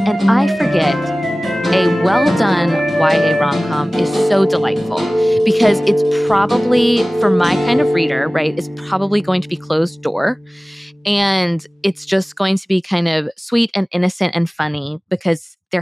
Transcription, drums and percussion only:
0.19 cross-stick soft
0.19 closed hi-hat soft
0.40 closed hi-hat soft
0.60 kick medium
0.60 closed hi-hat medium
0.81 cross-stick medium
0.81 closed hi-hat soft
1.02 closed hi-hat soft
1.22 kick soft
1.22 closed hi-hat soft
1.43 kick medium
1.43 closed hi-hat medium
1.64 cross-stick medium
1.64 closed hi-hat soft
1.84 closed hi-hat soft
2.05 closed hi-hat soft
2.26 kick medium
2.26 cross-stick medium
2.26 closed hi-hat medium
2.47 closed hi-hat soft
2.67 closed hi-hat soft
2.88 kick medium
2.88 closed hi-hat soft
3.09 kick medium
3.09 cross-stick medium
3.09 closed hi-hat medium
3.30 closed hi-hat soft
3.51 cross-stick soft
3.51 closed hi-hat soft
3.72 kick soft
3.72 closed hi-hat soft
3.92 kick medium
3.92 closed hi-hat medium
4.13 cross-stick medium
4.13 closed hi-hat soft
4.34 closed hi-hat soft
4.55 closed hi-hat soft
4.76 kick soft
4.76 closed hi-hat soft
4.97 cross-stick medium
4.97 closed hi-hat soft
5.18 closed hi-hat soft
5.39 closed hi-hat soft
5.61 kick medium
5.61 cross-stick medium
5.61 closed hi-hat soft
5.83 closed hi-hat soft
6.04 closed hi-hat soft
6.27 closed hi-hat soft
6.49 kick soft
6.49 cross-stick soft
6.49 closed hi-hat medium
6.73 closed hi-hat soft
6.96 cross-stick soft
6.96 closed hi-hat soft
7.20 closed hi-hat soft
7.44 kick medium
7.44 crash medium

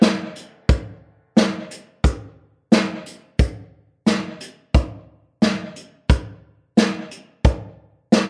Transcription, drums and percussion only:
0.02 snare loud
0.02 closed hi-hat medium
0.36 closed hi-hat medium
0.69 kick loud
0.69 closed hi-hat medium
1.37 snare loud
1.37 closed hi-hat medium
1.71 closed hi-hat medium
2.04 kick medium
2.04 closed hi-hat medium
2.72 snare loud
2.72 closed hi-hat medium
3.06 closed hi-hat medium
3.39 kick loud
3.39 closed hi-hat medium
4.06 snare loud
4.06 closed hi-hat medium
4.40 closed hi-hat medium
4.74 kick loud
4.74 closed hi-hat medium
5.42 snare loud
5.42 closed hi-hat medium
5.76 closed hi-hat medium
6.10 kick loud
6.10 closed hi-hat medium
6.77 snare loud
6.77 closed hi-hat medium
7.11 closed hi-hat medium
7.44 kick loud
7.44 closed hi-hat medium
8.12 snare loud
8.12 closed hi-hat medium

